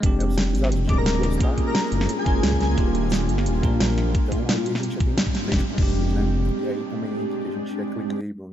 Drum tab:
CC |----------------|----------------|----------------|----------------|
HH |x-x-x-x-x-x-x-x-|x-x-x-x-x-x-x-x-|x-x-x-x-x-x-x-x-|x-x-x-x-x-x-x-x-|
SD |----o--o----o-o-|----o--o----o-o-|----o--o----o-o-|----o--o----o-o-|
BD |o---------o-----|o-o-------o--o--|o---------o-----|o-o-------o--o--|

CC |---x------------|----------------|
HH |----------------|----------------|
SD |o---------------|----------------|
BD |o--o------------|----------------|